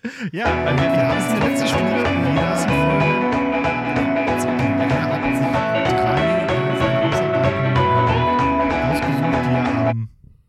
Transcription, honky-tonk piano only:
0.45 0.58 B4 loud
0.45 0.58 E5 loud
0.45 0.58 G#5 loud
0.65 0.72 B4 medium
0.65 0.73 E5 medium
0.65 0.73 G#5 medium
0.77 0.90 B4 medium
0.77 0.90 E5 medium
0.77 0.90 G#5 medium
0.98 1.05 B4 medium
0.98 1.05 E5 medium
0.98 1.05 G#5 medium
1.09 1.22 B4 medium
1.09 1.22 E5 medium
1.09 1.22 G#5 medium
1.30 1.37 B4 medium
1.30 1.37 E5 medium
1.30 1.37 G#5 medium
1.41 1.53 B4 medium
1.41 1.54 E5 medium
1.41 1.54 G#5 medium
1.61 1.68 B4 medium
1.61 1.69 E5 medium
1.61 1.69 G#5 medium
1.72 1.85 B4 loud
1.72 1.85 E5 medium
1.72 1.86 G#5 loud
1.92 2.00 B4 medium
1.92 2.00 E5 medium
1.92 2.00 G#5 medium
2.04 2.17 B4 medium
2.04 2.17 E5 medium
2.04 2.17 G#5 medium
2.24 2.32 B4 medium
2.24 2.32 E5 medium
2.24 2.32 G#5 medium
2.36 2.49 B4 loud
2.36 2.49 E5 medium
2.36 2.49 G#5 loud
2.56 2.63 B4 medium
2.56 2.64 E5 medium
2.56 2.64 G#5 medium
2.68 2.81 B4 medium
2.68 2.81 E5 medium
2.68 2.81 G#5 medium
2.89 2.96 B4 medium
2.89 2.96 E5 medium
2.89 2.96 G#5 medium
3.00 3.12 B4 loud
3.00 3.13 E5 medium
3.00 3.13 G#5 loud
3.21 3.28 B4 medium
3.21 3.28 E5 medium
3.21 3.28 F#5 medium
3.32 3.44 B4 medium
3.32 3.44 E5 medium
3.32 3.45 G#5 medium
3.52 3.59 B4 medium
3.52 3.60 E5 medium
3.52 3.60 G#5 loud
3.64 3.76 B4 loud
3.64 3.76 E5 loud
3.64 3.77 G#5 loud
3.84 3.91 B4 medium
3.84 3.91 E5 medium
3.84 3.91 G#5 loud
3.96 4.08 B4 medium
3.96 4.08 E5 medium
3.96 4.08 F#5 medium
4.16 4.22 B4 medium
4.16 4.23 E5 medium
4.16 4.23 G#5 loud
4.27 4.39 B4 loud
4.27 4.39 E5 loud
4.27 4.40 G#5 loud
4.48 4.54 B4 medium
4.48 4.55 E5 medium
4.48 4.55 G#5 medium
4.59 4.71 B4 medium
4.59 4.72 E5 medium
4.59 4.72 G#5 medium
4.79 4.86 B4 medium
4.79 4.86 E5 medium
4.79 4.87 G#5 loud
4.91 5.03 B4 loud
4.91 5.03 E5 loud
4.91 5.04 G#5 loud
5.10 5.17 B4 medium
5.10 5.18 E5 medium
5.10 5.18 G#5 medium
5.22 5.34 B4 medium
5.22 5.35 E5 medium
5.22 5.35 G#5 loud
5.43 5.50 B4 medium
5.43 5.50 E5 medium
5.43 5.50 G#5 medium
5.54 5.66 C#5 loud
5.54 5.66 E5 loud
5.54 5.67 A5 loud
5.74 5.81 C#5 medium
5.74 5.81 E5 medium
5.74 5.82 A5 medium
5.85 5.98 C#5 medium
5.85 5.98 E5 medium
5.85 5.98 A5 medium
6.06 6.13 C#5 medium
6.06 6.13 E5 medium
6.06 6.14 A5 medium
6.17 6.29 C#5 medium
6.17 6.30 E5 medium
6.17 6.30 A5 loud
6.38 6.45 C#5 medium
6.38 6.45 E5 medium
6.38 6.45 A5 medium
6.49 6.61 C#5 medium
6.49 6.62 E5 medium
6.49 6.62 A5 medium
6.69 6.76 C#5 medium
6.69 6.76 E5 medium
6.69 6.77 A5 medium
6.81 6.93 C#5 loud
6.81 6.93 E5 medium
6.81 6.94 A5 loud
7.01 7.08 C#5 medium
7.01 7.08 E5 medium
7.01 7.08 A5 medium
7.13 7.25 C#5 medium
7.13 7.25 E5 medium
7.13 7.25 A5 medium
7.32 7.39 C#5 medium
7.32 7.40 E5 medium
7.32 7.40 A5 medium
7.44 7.56 C#5 loud
7.44 7.57 E5 medium
7.44 7.57 A5 loud
7.64 7.71 C#5 medium
7.64 7.71 E5 medium
7.64 7.72 A5 medium
7.76 7.88 C#5 medium
7.76 7.88 E5 medium
7.76 7.89 A5 medium
7.96 8.03 C#5 medium
7.96 8.03 E5 medium
7.96 8.03 A5 medium
8.07 8.19 B4 loud
8.07 8.20 E5 medium
8.07 8.20 G#5 loud
8.27 8.34 B4 medium
8.27 8.34 E5 medium
8.27 8.34 G#5 medium
8.37 8.50 B4 medium
8.37 8.51 E5 medium
8.37 8.51 G#5 medium
8.58 8.66 B4 loud
8.58 8.66 E5 medium
8.58 8.66 G#5 loud
8.69 8.82 B4 loud
8.69 8.83 E5 loud
8.69 8.83 G#5 loud
8.90 8.97 B4 medium
8.90 8.98 E5 medium
8.90 8.98 G#5 medium
9.01 9.14 B4 medium
9.01 9.14 E5 medium
9.01 9.15 G#5 medium
9.22 9.29 B4 medium
9.22 9.29 E5 medium
9.22 9.30 G#5 loud
9.33 9.46 B4 loud
9.33 9.46 E5 loud
9.33 9.46 G#5 loud
9.54 9.61 B4 medium
9.54 9.61 E5 medium
9.54 9.61 G#5 loud
9.65 9.77 B4 medium
9.65 9.78 E5 medium
9.65 9.78 G#5 loud
9.86 9.93 B4 medium
9.86 9.93 E5 medium
9.86 9.93 G#5 loud

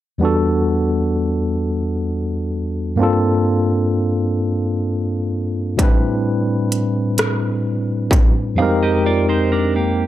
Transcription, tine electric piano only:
0.18 2.95 E2 medium
0.18 2.95 G3 soft
0.18 2.96 B3 medium
0.22 2.97 D4 soft
0.22 2.97 F#4 medium
0.22 2.98 A4 medium
2.96 5.73 G2 medium
2.96 5.74 A#3 medium
2.96 5.75 C4 medium
2.96 5.75 D4 medium
3.02 5.76 F4 medium
3.02 5.77 A4 medium
5.77 8.53 A2 medium
5.77 8.54 G3 medium
5.77 8.54 C4 medium
5.77 8.55 D4 medium
5.83 8.56 E4 medium
5.83 8.56 B4 medium
8.55 10.08 F2 medium
8.55 8.64 G3 soft
8.55 10.08 C4 medium
8.60 10.08 G#3 medium
8.60 10.08 D#4 medium
8.60 10.08 G4 medium
8.60 10.08 A#4 medium

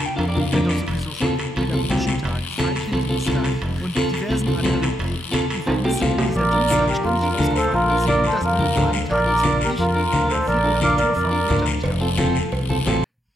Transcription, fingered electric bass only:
0.18 0.46 F2 medium
0.53 0.80 F2 medium
0.88 1.01 F1 medium
1.57 1.84 C2 medium
1.90 2.18 C2 loud
2.25 2.38 F1 medium
2.92 3.20 C2 medium
3.28 3.55 C2 medium
3.62 3.76 F1 loud
4.30 4.58 C2 medium
4.64 4.92 C2 loud
4.99 5.13 F1 medium
5.68 5.95 C2 medium
6.02 6.29 C2 loud
6.36 6.91 A#1 loud
7.04 7.32 F2 medium
7.39 7.66 D2 loud
7.72 8.28 A#1 loud
8.41 8.69 F2 medium
8.76 9.03 D2 loud
9.11 9.65 A#1 loud
9.79 10.06 F2 medium
10.13 10.41 D2 loud
10.48 11.02 A#1 loud
11.16 11.43 F2 medium
11.50 11.77 D2 loud
11.83 12.39 F1 loud
12.52 12.80 C2 medium
12.87 13.04 A1 loud

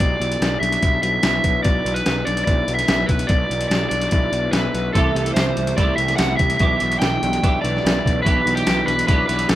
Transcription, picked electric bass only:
0.00 0.15 B1 medium
0.20 0.35 B1 medium
0.41 0.56 B1 medium
0.61 0.76 B1 medium
0.83 0.97 B1 medium
1.02 1.17 B1 medium
1.23 1.38 B1 medium
1.44 1.59 B1 medium
1.65 1.80 B1 medium
1.85 2.00 B1 medium
2.07 2.21 B1 medium
2.28 2.42 B1 medium
2.47 2.62 B1 medium
2.68 2.83 B1 medium
2.89 3.03 B1 medium
3.09 3.24 B1 medium
3.29 3.44 B1 medium
3.50 3.65 B1 medium
3.70 3.85 B1 medium
3.91 4.06 B1 medium
4.12 4.27 B1 medium
4.32 4.47 B1 medium
4.52 4.68 B1 medium
4.74 4.89 B1 medium
4.95 5.10 C2 medium
5.15 5.30 C2 medium
5.36 5.51 C2 medium
5.57 5.72 C2 medium
5.78 5.93 C2 medium
5.98 6.13 C2 medium
6.19 6.34 C2 medium
6.40 6.55 C2 medium
6.61 6.75 B1 medium
6.82 6.96 B1 medium
7.02 7.17 B1 medium
7.23 7.37 B1 medium
7.43 7.58 B1 medium
7.64 7.79 B1 medium
7.85 7.99 B1 medium
8.05 8.20 B1 medium
8.26 8.41 B1 medium
8.46 8.61 B1 medium
8.67 8.82 B1 medium
8.87 9.02 B1 medium
9.09 9.23 B1 medium
9.29 9.44 B1 medium
9.50 9.55 B1 medium

